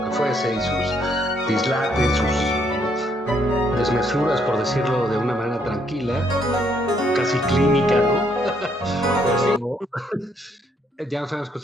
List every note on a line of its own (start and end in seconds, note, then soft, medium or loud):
0.00 0.56 F#3 medium
0.00 0.52 A3 medium
0.00 1.74 F#4 medium
0.00 0.52 C#5 medium
0.09 0.18 F#3 medium
0.09 0.18 C#4 medium
0.09 0.18 F#4 medium
0.09 0.18 A4 medium
0.09 0.32 D5 loud
0.09 0.55 F#5 medium
0.09 0.32 B5 loud
0.32 0.55 E5 medium
0.32 0.56 C#6 medium
0.55 0.93 F#1 medium
0.55 0.94 F#2 medium
0.55 3.11 F#3 medium
0.55 1.74 A#3 medium
0.55 1.87 A#4 medium
0.55 1.03 D#5 medium
0.55 0.89 F#5 medium
0.55 0.90 D#6 loud
0.90 1.03 G#5 medium
0.90 0.95 F6 loud
1.01 1.09 F#3 medium
1.01 1.09 C#4 medium
1.01 1.09 F#4 medium
1.01 1.10 A#4 medium
1.01 1.46 C#5 medium
1.01 1.35 A#5 medium
1.01 1.34 F#6 loud
1.35 1.40 F#5 medium
1.35 1.47 D#6 loud
1.45 1.54 F#3 medium
1.45 1.54 C#4 medium
1.45 1.55 F#4 medium
1.45 1.90 A#4 medium
1.45 1.55 A#4 medium
1.45 1.78 F#5 medium
1.45 1.81 C#6 loud
1.79 1.90 F#5 medium
1.79 1.86 D#6 loud
1.91 2.29 D2 medium
1.91 2.29 D3 medium
1.91 3.24 A3 medium
1.91 4.62 F#4 medium
1.91 3.09 A4 medium
1.91 2.54 B4 medium
1.91 2.23 F#5 loud
1.91 2.25 D6 loud
2.24 2.29 E5 loud
2.24 2.31 C#6 loud
2.36 2.45 F#3 medium
2.36 2.46 D4 medium
2.36 2.44 F#4 medium
2.36 2.44 A4 medium
2.36 2.73 F#5 loud
2.36 2.70 D6 loud
2.71 2.82 D5 medium
2.71 2.76 B5 loud
2.82 2.90 F#3 medium
2.82 2.90 D4 medium
2.82 2.90 F#4 medium
2.82 3.24 A4 loud
2.82 2.90 A4 medium
2.82 3.04 D5 medium
2.82 3.04 A5 medium
3.26 3.65 B1 loud
3.26 3.65 B2 loud
3.26 5.62 F#3 medium
3.26 5.05 G#3 loud
3.26 5.79 G#4 medium
3.26 3.72 G#4 medium
3.26 3.34 D5 loud
3.26 3.35 B5 loud
3.49 3.56 D5 loud
3.49 3.72 A#5 loud
3.71 3.80 G#3 medium
3.71 3.80 D4 medium
3.71 3.79 F#4 medium
3.71 3.79 G#4 medium
3.71 4.18 B4 medium
3.71 4.06 B4 medium
3.71 4.06 G#5 loud
4.07 4.18 A#4 medium
4.07 4.19 F#5 medium
4.18 4.26 G#3 medium
4.18 4.26 D4 medium
4.18 4.27 F#4 medium
4.18 4.26 G#4 medium
4.18 4.53 B4 medium
4.18 4.67 D#5 medium
4.18 4.53 G#5 loud
4.51 4.64 D5 medium
4.51 4.65 A#5 medium
4.64 5.05 C#2 medium
4.64 5.05 C#3 medium
4.64 5.08 F#4 medium
4.64 5.11 C#5 loud
4.64 5.83 C#5 medium
4.64 5.12 A#5 loud
5.11 5.21 G#3 medium
5.11 5.21 C#4 medium
5.11 5.27 C#4 medium
5.11 5.20 F#4 medium
5.11 5.19 G#4 medium
5.11 5.59 C#5 medium
5.11 5.60 G#5 medium
5.44 5.60 D#4 medium
5.59 5.99 C#2 medium
5.59 5.99 C#3 medium
5.59 5.84 F3 medium
5.59 5.69 G#3 medium
5.59 5.69 C#4 soft
5.59 5.67 F4 medium
5.59 5.95 F4 medium
5.59 5.67 G#4 medium
5.98 6.08 C#4 medium
6.07 6.45 F#1 medium
6.07 6.45 F#2 medium
6.07 6.50 D#5 medium
6.30 6.42 C#4 medium
6.30 6.41 A#4 medium
6.30 6.35 C#5 medium
6.30 6.41 C#6 medium
6.41 6.53 B3 medium
6.41 6.52 G#4 medium
6.41 6.46 B4 medium
6.41 6.53 B4 medium
6.41 6.47 B5 medium
6.52 6.69 F#3 medium
6.52 6.88 A#3 medium
6.52 6.85 F#4 medium
6.52 6.86 A#4 medium
6.52 6.87 A#4 loud
6.52 6.61 C#5 medium
6.52 6.99 C#5 medium
6.52 6.70 C#5 medium
6.52 6.86 A#5 medium
6.87 6.99 G#3 medium
6.87 6.99 F4 medium
6.87 6.92 G#4 medium
6.87 6.97 G#4 medium
6.87 6.93 G#5 medium
6.98 7.14 F#3 medium
6.98 7.45 F#3 medium
6.98 7.41 C#4 medium
6.98 7.45 F#4 medium
6.98 7.43 F#4 loud
6.98 7.06 C#5 medium
6.98 7.15 C#5 medium
6.98 7.43 D#5 medium
6.98 7.43 F#5 medium
7.43 7.82 F1 loud
7.43 7.82 F2 loud
7.43 8.58 G#3 loud
7.43 8.53 F4 medium
7.43 8.57 G#4 medium
7.43 8.55 G#4 loud
7.43 7.90 C#5 medium
7.43 8.56 G#5 loud
7.89 8.06 B3 medium
7.89 8.05 C#5 medium
7.89 7.97 C#5 medium
7.89 8.36 F5 loud
8.34 8.52 B3 medium
8.34 8.42 C#5 medium
8.34 8.51 C#5 medium
8.34 8.80 D#5 loud
8.79 9.19 F#1 loud
8.79 9.19 F#2 loud
8.79 9.56 A#3 medium
8.79 9.56 C#5 medium
8.79 9.56 C#5 loud
9.02 9.08 B3 medium
9.02 9.14 G#4 loud
9.02 9.08 B4 loud
9.02 9.14 B4 loud
9.02 9.14 B5 loud
9.14 9.20 A#3 medium
9.14 9.26 F#4 medium
9.14 9.20 A#4 medium
9.14 9.26 A#4 medium
9.14 9.21 A#5 medium
9.26 9.56 G#3 loud
9.26 9.56 F4 medium
9.26 9.56 G#4 loud
9.26 9.56 G#4 medium
9.26 9.34 C#5 medium
9.26 9.56 G#5 medium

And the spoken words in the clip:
que fuese y sus dislates, sus desmesuras, por decirlo de una manera tranquila, casi clínica, ¿no? Pero pues ya no sabemos.